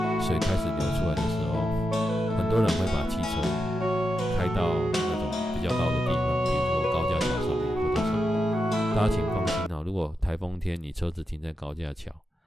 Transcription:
Already playing: fingered electric bass A1, steel-string acoustic guitar A2 A3 C#4, alto saxophone F#4
0.04 steel-string acoustic guitar E4
0.39 steel-string acoustic guitar E3 C#4, alto saxophone E4, snare, ride
0.79 fingered electric bass F#1, steel-string acoustic guitar C#4, ride
0.99 fingered electric bass G#1
1.16 fingered electric bass A1, steel-string acoustic guitar A2 A4, kick, ride
1.54 steel-string acoustic guitar E4
1.91 steel-string acoustic guitar A3, alto saxophone C#5, ride
2.09 alto saxophone B4
2.28 steel-string acoustic guitar E4, alto saxophone A4
2.67 steel-string acoustic guitar E3 B3, alto saxophone G#4, snare, ride
2.86 steel-string acoustic guitar C#4, alto saxophone F#4
3.04 steel-string acoustic guitar B3, alto saxophone E4
3.23 steel-string acoustic guitar C#4
3.42 fingered electric bass A1, steel-string acoustic guitar A2 F#3 C#4 F#4, kick, ride
3.81 steel-string acoustic guitar F#4, alto saxophone C#5
4.18 steel-string acoustic guitar F#3, alto saxophone B4, ride
4.38 alto saxophone A4
4.56 steel-string acoustic guitar F#4, alto saxophone G#4
4.93 steel-string acoustic guitar G#2, alto saxophone F#4, snare, ride
5.13 alto saxophone D#4
5.30 steel-string acoustic guitar A2, ride
5.69 fingered electric bass B1, steel-string acoustic guitar B2 B4, alto saxophone D#5, kick, ride
6.07 steel-string acoustic guitar F#4, alto saxophone C#5
6.45 steel-string acoustic guitar F#3, ride
6.84 steel-string acoustic guitar B4
7.21 steel-string acoustic guitar B2 D#4, alto saxophone B4, snare, ride
7.38 alto saxophone G#4
7.60 steel-string acoustic guitar F#4
7.76 alto saxophone F#4
7.96 fingered electric bass A1, steel-string acoustic guitar A2 A3 C#4 E4, alto saxophone A4, kick, ride
8.14 alto saxophone G#4
8.34 steel-string acoustic guitar E4
8.54 alto saxophone F#4
8.71 steel-string acoustic guitar A3, alto saxophone E4, ride
8.92 alto saxophone G#4
9.10 steel-string acoustic guitar E4
9.29 alto saxophone F#4
9.46 steel-string acoustic guitar E3 C#4, alto saxophone E4, snare

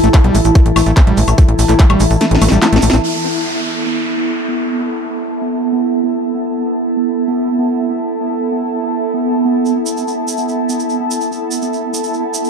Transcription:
Already playing: synth texture E3 E4, ambient pad E4 A4 E5 A5
0.03 analog synth bass A1, acid bass A3, closed hi-hat, shaker
0.14 acid bass A3, kick, clap, closed hi-hat, high woodblock, shaker
0.24 analog synth bass B1, acid bass G3, closed hi-hat
0.35 analog synth bass A1, acid bass A3, open hi-hat, shaker
0.44 analog synth bass A1, closed hi-hat, shaker
0.55 acid bass A3, kick, closed hi-hat, shaker
0.66 analog synth bass A1, closed hi-hat
0.76 analog synth bass A1, acid bass A3, open hi-hat, high woodblock, shaker
0.86 analog synth bass A1, acid bass A3, closed hi-hat, shaker
0.97 acid bass B3, kick, clap, closed hi-hat, shaker
1.07 analog synth bass A1, acid bass G3, closed hi-hat
1.17 analog synth bass A1, acid bass A3, open hi-hat, shaker
1.27 analog synth bass A1, closed hi-hat, high woodblock, shaker
1.38 acid bass A3, kick, closed hi-hat, shaker
1.48 analog synth bass A1, closed hi-hat
1.59 analog synth bass A1, open hi-hat, shaker
1.69 analog synth bass A1, acid bass A3, clap, closed hi-hat, shaker
1.79 acid bass A3, kick, clap, closed hi-hat, shaker
1.90 analog synth bass A1, acid bass G3, closed hi-hat, high woodblock
2.00 analog synth bass A1, acid bass A3, open hi-hat, shaker
2.11 analog synth bass A1, closed hi-hat, shaker
2.20 acid bass A3, snare, closed hi-hat, shaker
2.31 analog synth bass A1, snare, closed hi-hat
2.41 analog synth bass A1, acid bass A3, open hi-hat, high woodblock, shaker
2.48 analog synth bass A1, acid bass G3, snare, closed hi-hat, shaker
2.62 acid bass A3, snare, clap, closed hi-hat, shaker
2.73 analog synth bass A1, acid bass A3, snare, closed hi-hat
2.82 analog synth bass A1, acid bass A3, open hi-hat, shaker
2.90 analog synth bass A1, acid bass C4, snare, closed hi-hat, shaker
3.04 synth texture B3, ambient pad E4, crash, downlifter
3.10 ambient pad A4
3.84 ambient pad E5
4.03 ambient pad A5
9.66 shaker
9.86 shaker
9.97 shaker
10.08 shaker
10.28 shaker
10.37 shaker
10.48 shaker
10.69 shaker
10.80 shaker
10.90 shaker
11.11 shaker
11.21 shaker
11.32 shaker
11.51 shaker
11.62 shaker
11.73 shaker
11.94 shaker
12.04 shaker
12.14 shaker
12.34 shaker
12.44 shaker

